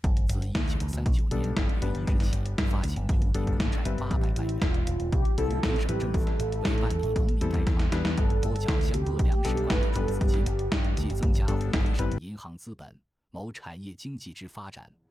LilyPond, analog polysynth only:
\new Staff \with { instrumentName = "Analog polysynth" } { \time 4/4 \key g \mixolydian \tempo 4 = 118 r1 | r1 | g'8 e'8 f'4 g'8 a'4 g'8 | a'2.~ a'8 r8 |
a'4. g'8 g'4 b'8 a'8 | g'2. r4 | }